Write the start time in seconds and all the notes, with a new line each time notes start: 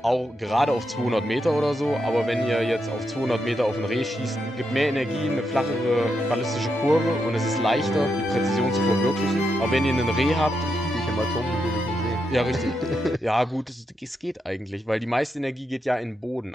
Already playing: E2 E4 B4 G#5
0.45 A2 A3 C5 A5
0.58 C4
0.68 A3 B5
0.80 C4
0.92 A2 A3 A5
1.04 C4
1.16 A3
1.27 C4
1.39 A2 D4 D5 G5
1.50 B3
1.62 D4 F5
1.73 B3
1.85 A2 D4 E5 G5
1.96 B3
2.08 D4 D5
2.19 B3
2.30 A2 E4 E5
2.42 D4
2.53 E4 G#5
2.65 D4
2.76 A2 E4 D5 E5
2.88 D4
2.99 E4 E5
3.11 D4
3.22 A2 E4 D5
3.34 D4
3.45 E4 E5
3.57 D4
3.68 A2 E4 B4 D5
3.80 D4
3.91 E4 F5
4.03 D4
4.14 A2 A3 C5 E5
4.25 C4
4.36 A3 G5
4.48 C4
4.59 A2 A3 F5
4.71 C4
4.82 A3
4.94 C4
5.04 G#2 E4 B4 E5
5.16 D4
5.27 E4 D5
5.39 D4
5.50 G#2 E4 E5
5.62 D4
5.74 E4 B4
5.85 D4
5.96 A2 C4 C5
6.08 E4
6.19 C4 E5
6.30 E4
6.42 A2 C4 A4 D5
6.53 E4
6.65 C4 D5
6.77 E4
6.87 A2 C4 C5
6.99 E4
7.09 C4 D5
7.22 E4
7.33 A2 C4 A4 C5
7.45 E4
7.56 C4
7.68 E4
7.79 G2 G4 B4 G5
7.91 E4
8.03 G4
8.14 E4
8.25 G2 G4 B4
8.37 E4
8.48 G4 A5
8.59 E4
8.71 G2 G4 B5
8.81 E4
8.93 G4
9.04 E4
9.16 G2 G4 E6
9.27 E4
9.38 G4 C6
9.49 E4
9.60 F2 F4 A4 D6
9.71 D4
9.83 F4
9.94 D4
10.05 F2 F4
10.17 D4
10.28 F4 B5
10.40 D4
10.51 F2 F4 D5
10.63 D4
10.74 F4
10.86 D4
10.97 F2 F4 A5
11.08 D4
11.19 F4 B5
11.31 D4
11.42 F2 F4 C5 A5
11.53 D#4
11.65 F4 B5
11.76 D#4
11.87 F2 F4 A4 A5
12.00 D#4
12.12 F4
12.23 D#4
12.33 E2 A3 B4 G5
12.47 C4
12.57 A3 F5
12.70 C4
12.79 E2 E4 E5
12.94 D4
13.05 E4